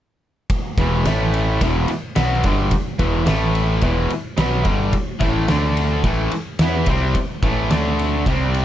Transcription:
0.50 kick loud
0.50 ride medium
0.78 1.04 E1 medium
0.78 1.05 E2 medium
0.78 1.05 B2 loud
0.78 1.05 E3 medium
0.78 kick loud
0.78 ride medium
1.05 1.57 A1 medium
1.05 1.60 A2 loud
1.05 1.60 E3 medium
1.05 1.61 A3 loud
1.05 snare loud
1.05 ride loud
1.34 ride medium
1.61 1.87 E1 medium
1.61 1.89 E2 medium
1.61 1.89 B2 medium
1.61 1.89 E3 loud
1.61 kick loud
1.61 ride loud
1.88 muted overdriven electric guitar stroke medium
1.88 ride medium
2.16 2.43 B1 medium
2.16 2.43 B2 medium
2.16 2.44 F#3 medium
2.16 2.43 B3 loud
2.16 snare loud
2.16 ride loud
2.44 2.70 G1 medium
2.44 2.71 G2 medium
2.44 2.71 D3 medium
2.44 2.72 G3 loud
2.44 kick loud
2.44 ride medium
2.71 kick medium
2.71 ride medium
2.99 3.26 E1 medium
2.99 3.27 E2 medium
2.99 3.25 B2 medium
2.99 3.25 E3 loud
2.99 kick loud
2.99 ride medium
3.25 3.79 A1 loud
3.25 3.81 A2 loud
3.25 3.82 E3 medium
3.25 3.81 A3 loud
3.25 snare loud
3.25 ride medium
3.55 ride medium
3.81 4.09 E1 loud
3.81 4.09 E2 medium
3.81 4.10 B2 loud
3.81 4.10 E3 loud
3.81 kick loud
3.81 ride medium
4.10 muted overdriven electric guitar stroke medium
4.10 ride medium
4.37 4.64 B1 medium
4.37 4.64 B2 medium
4.37 4.65 F#3 medium
4.37 4.66 B3 loud
4.37 snare loud
4.37 ride medium
4.64 4.92 G1 medium
4.64 4.92 G2 medium
4.64 4.92 D3 loud
4.64 4.93 G3 loud
4.64 kick loud
4.64 ride medium
4.93 kick loud
4.93 ride medium
5.19 5.47 A1 medium
5.19 5.47 A2 loud
5.19 5.48 E3 loud
5.19 5.47 A3 loud
5.19 kick loud
5.19 ride medium
5.48 6.01 D2 loud
5.48 6.03 D3 loud
5.48 6.03 A3 loud
5.48 6.04 D4 loud
5.48 snare loud
5.48 ride medium
5.77 ride medium
6.04 6.30 A1 loud
6.04 6.32 A2 medium
6.04 6.32 E3 loud
6.04 6.32 A3 medium
6.04 kick loud
6.04 ride medium
6.31 muted overdriven electric guitar stroke medium
6.31 ride medium
6.59 6.86 E2 medium
6.59 6.88 E3 medium
6.59 6.88 B3 medium
6.59 6.88 E4 medium
6.59 snare loud
6.59 ride loud
6.86 7.13 C2 medium
6.86 7.15 C3 medium
6.86 7.16 G3 medium
6.86 7.16 C4 loud
6.86 kick loud
6.86 ride medium
7.15 kick medium
7.15 ride medium
7.43 7.69 A1 medium
7.43 7.70 A2 loud
7.43 7.71 E3 loud
7.43 7.70 A3 medium
7.43 kick loud
7.43 ride medium
7.70 8.23 D2 loud
7.70 8.26 D3 loud
7.70 8.26 A3 medium
7.70 8.26 D4 loud
7.70 snare loud
7.70 ride medium
7.99 ride medium
8.26 8.65 C2 loud
8.26 8.65 C3 loud
8.26 8.65 G3 loud
8.26 8.65 C4 loud
8.26 kick medium
8.26 ride medium
8.54 ride medium

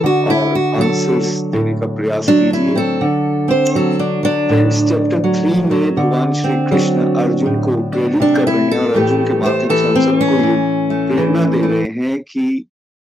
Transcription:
0.04 3.01 D3 medium
0.04 0.30 F#4 medium
0.30 0.54 E4 loud
0.55 0.79 F#4 medium
0.78 2.28 F#3 medium
0.78 1.26 A4 loud
1.53 2.98 A2 medium
2.28 3.51 F#3 medium
2.28 2.52 D4 loud
2.53 2.77 E4 medium
2.76 3.04 C4 soft
2.76 3.50 A4 medium
3.01 5.94 D3 medium
3.48 3.99 C4 soft
3.48 3.75 C5 medium
3.75 4.23 F#3 medium
3.75 4.00 A4 medium
3.99 4.24 D4 medium
4.23 5.22 F#3 medium
4.23 5.73 D4 loud
4.49 5.94 A2 medium
5.24 5.70 F#3 medium
5.71 5.95 F#3 soft
5.97 8.19 D3 medium
6.44 8.91 C4 soft
6.72 8.91 F#3 medium
6.72 7.91 D4 soft
7.46 8.91 A2 medium
7.93 8.20 D4 soft
8.20 8.66 C3 medium
8.20 8.46 D4 medium
8.47 8.71 E4 medium
8.71 9.45 A4 loud
8.94 11.85 A2 medium
8.94 9.69 E3 soft
8.94 9.41 A3 medium
8.94 10.19 G4 soft
9.43 9.95 A3 soft
9.43 9.70 C5 medium
9.69 10.42 E3 medium
9.69 9.94 A4 medium
9.95 10.19 C4 medium
10.21 11.68 C#4 medium
10.43 11.16 E3 medium
10.90 11.62 A3 soft
11.17 11.85 E3 medium
11.63 11.85 A3 soft

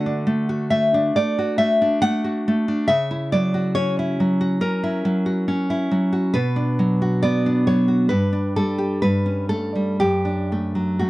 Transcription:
0.00 1.10 D3 medium
0.00 0.26 A3 medium
0.00 0.48 F#4 medium
0.00 0.68 F#5 loud
0.06 0.93 D4 medium
0.27 0.70 A3 medium
0.49 1.37 F#4 medium
0.70 1.15 A3 medium
0.70 1.12 E5 loud
0.94 1.80 D4 medium
1.16 1.58 A3 medium
1.16 1.57 D5 loud
1.39 2.23 F#4 medium
1.58 2.01 A3 medium
1.58 2.00 E5 loud
1.82 2.67 D4 medium
2.02 2.47 A3 medium
2.02 2.85 F#5 loud
2.24 2.89 F#4 medium
2.48 2.90 A3 medium
2.68 2.89 D4 medium
2.88 4.59 C#3 medium
2.88 3.29 E5 loud
3.11 3.98 E4 medium
3.32 4.19 F#3 medium
3.32 3.74 D5 loud
3.54 4.40 F#4 medium
3.75 4.60 C#4 medium
3.75 3.99 C#5 loud
3.99 4.82 E4 medium
4.20 5.04 F#3 medium
4.41 5.25 F#4 medium
4.61 5.47 C#4 medium
4.61 5.88 A#4 medium
4.84 5.69 E4 medium
5.05 5.90 F#3 medium
5.26 6.11 F#4 medium
5.48 6.35 C#4 medium
5.70 6.33 E4 medium
5.91 6.35 F#3 medium
6.13 6.35 F#4 medium
6.34 8.07 B2 medium
6.34 7.19 B4 loud
6.56 7.45 D4 medium
6.79 7.66 F#3 medium
7.02 7.87 F#4 medium
7.23 8.12 B3 medium
7.23 7.65 D5 loud
7.46 8.12 D4 medium
7.67 8.12 F#3 medium
7.67 8.09 C#5 medium
7.88 8.11 F#4 medium
8.09 9.01 G2 medium
8.09 8.54 B4 medium
8.33 9.03 D4 medium
8.56 9.04 G3 medium
8.56 9.02 A4 medium
8.78 9.03 G4 medium
9.02 9.99 G2 medium
9.02 9.49 B4 medium
9.26 10.01 C#4 medium
9.49 10.01 A3 medium
9.49 9.99 A4 medium
9.76 10.01 G3 soft
10.00 11.10 F#2 medium
10.00 10.96 G4 medium
10.25 11.10 D4 medium
10.52 10.99 A3 medium
10.75 11.10 F#3 soft
10.99 11.10 A3 medium
10.99 11.10 F#4 medium

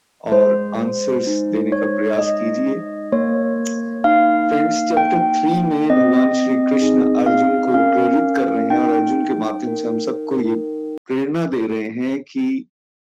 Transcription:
0.31 3.08 G#3 soft
0.31 1.69 C5 medium
1.27 3.12 D#4 soft
1.72 2.17 C#5 medium
2.18 3.08 D#5 medium
3.12 5.84 A#3 medium
3.12 4.01 C#5 medium
4.04 5.88 D#4 soft
4.04 4.93 F5 medium
4.97 5.85 G5 medium
5.90 7.70 C4 medium
5.90 7.23 D#5 medium
6.81 7.70 D#4 soft
6.81 7.70 G#4 soft
7.26 7.71 F5 medium
7.74 8.66 C#4 soft
7.74 8.65 A#4 soft
7.74 8.65 F5 medium
8.70 10.98 D#4 soft
8.70 10.98 G5 medium
9.67 10.98 A#4 soft

